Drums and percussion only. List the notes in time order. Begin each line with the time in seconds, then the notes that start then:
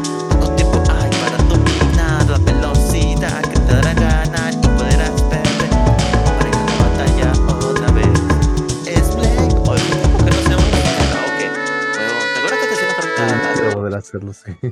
0.04 open hi-hat, shaker
0.19 shaker
0.31 kick, shaker
0.46 shaker
0.58 kick, open hi-hat, shaker
0.73 shaker
0.85 kick, shaker
1.00 mid tom, shaker
1.12 snare, open hi-hat, shaker
1.27 cross-stick, shaker
1.39 kick, shaker
1.54 mid tom, shaker
1.66 cross-stick, snare, open hi-hat, shaker
1.81 cross-stick, shaker
1.93 kick, high tom, shaker
2.08 mid tom, shaker
2.20 mid tom, open hi-hat, shaker
2.35 floor tom, shaker
2.47 kick, low conga, shaker
2.62 shaker
2.75 kick, open hi-hat, high conga, shaker
2.89 shaker
3.01 kick, shaker
3.16 high conga, shaker
3.29 open hi-hat, low conga, shaker
3.43 cross-stick, high conga, shaker
3.55 kick, shaker
3.70 mid tom, shaker
3.83 cross-stick, open hi-hat, high conga, shaker
3.97 cross-stick, shaker
4.10 kick, high conga, shaker
4.25 high conga, shaker
4.37 open hi-hat, low conga, shaker
4.52 shaker
4.64 kick, low conga, shaker
4.78 shaker
4.91 kick, open hi-hat, high conga, shaker
5.06 shaker
5.18 kick, shaker
5.33 high conga, shaker
5.45 snare, open hi-hat, low conga, shaker
5.60 cross-stick, high conga, shaker
5.71 kick, shaker
5.86 mid tom, shaker
5.99 snare, open hi-hat, high conga, shaker
6.13 cross-stick, shaker
6.26 kick, high conga, shaker
6.41 cross-stick, high conga, shaker
6.53 cross-stick, open hi-hat, low conga, shaker
6.68 cross-stick, snare, shaker
6.80 kick, low conga, shaker
6.95 shaker
7.07 kick, open hi-hat, high conga, shaker
7.22 shaker
7.34 kick, shaker
7.49 high conga, shaker
7.61 open hi-hat, low conga, shaker
7.76 cross-stick, high conga, shaker
7.88 kick, shaker
8.03 mid tom, shaker
8.15 cross-stick, open hi-hat, high conga, shaker
8.30 cross-stick, shaker
8.42 kick, high conga, shaker
8.57 high conga, shaker
8.69 open hi-hat, low conga, shaker
8.84 shaker
8.96 kick, low conga, shaker
9.11 shaker
9.23 kick, open hi-hat, high conga, shaker
9.38 shaker
9.50 kick, shaker
9.65 mid tom, high conga, shaker
9.77 snare, open hi-hat, low conga, shaker
9.92 cross-stick, high conga, shaker
10.04 kick, shaker
10.19 mid tom, shaker
10.31 cross-stick, snare, open hi-hat, high conga, shaker
10.46 cross-stick, shaker
10.58 kick, snare, high conga, shaker
10.73 snare, high conga, shaker
10.85 snare, open hi-hat, low conga, shaker
11.00 snare, shaker
11.12 shaker
11.27 shaker
11.39 shaker
11.54 shaker
11.66 shaker
11.81 shaker
11.93 shaker
12.09 shaker
12.20 shaker
12.35 shaker
12.48 shaker
12.62 shaker
12.75 shaker
12.89 shaker
13.01 shaker
13.16 shaker
13.28 shaker
13.43 shaker
13.56 shaker
13.71 shaker